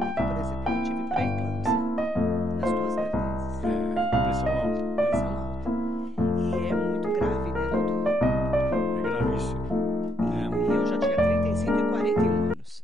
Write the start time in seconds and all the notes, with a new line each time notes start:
0.02 G5
0.17 C2 E5
0.66 A#3 C4 E4 G5
1.11 F#5
1.16 G1 G5
1.66 A#3 C4 E4 A5
1.98 D#5
2.15 F2 A3
2.63 A3 D#4 F4 C5
2.98 D#5
3.13 C2
3.63 A3 D#4 F4
3.96 F5
4.12 C2 C3 F5
4.46 D#5
4.62 A3 D#4 F4
4.98 D5
5.12 C2 E5
5.65 A#3 C4 E4
6.18 F2 A3
6.53 C5
6.69 F3 A3 D#4 A#4
7.04 G#4
7.21 C2 A4
7.55 A#4
7.71 F3 A3 D#4 C5
8.06 D5
8.21 C2 C3 D#5
8.53 D5
8.71 F3 A3 D#4 C5
9.04 A#4
9.20 C2 C3 A4
9.70 F3 A3 D#4
10.19 A#1
10.52 G#4
10.68 G#3 A#3 D4 A#4
11.02 C#5
11.17 F1 D5
11.67 G#3 A#3 D4 A#4
12.00 G#4
12.16 F2 A3 A4
12.50 A#4